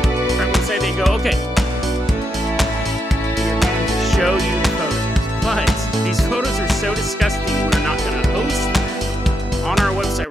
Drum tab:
HH |xxoxxooxxxoxxxox|xxoxxxoxxxoxxxox|xxoxxooxxxoxxxox|xxoxxxoxxxoxxxox|
CP |----x-------x---|----x-------x---|----x-------x---|----x-------x---|
SD |----o-------o---|----o-------o---|----o-------o---|----o-------o---|
BD |o---o---o-o-o---|o---o---o---o---|o---o---o-o-o---|o---o---o---o---|

HH |xxoxxooxxxoxxxox|
CP |----x-------x---|
SD |----o-------o---|
BD |o---o---o-o-o---|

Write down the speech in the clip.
Crime website, they go, okay, we are going to show you the photos. But these photos are so disgusting, we're not going to host them on our website.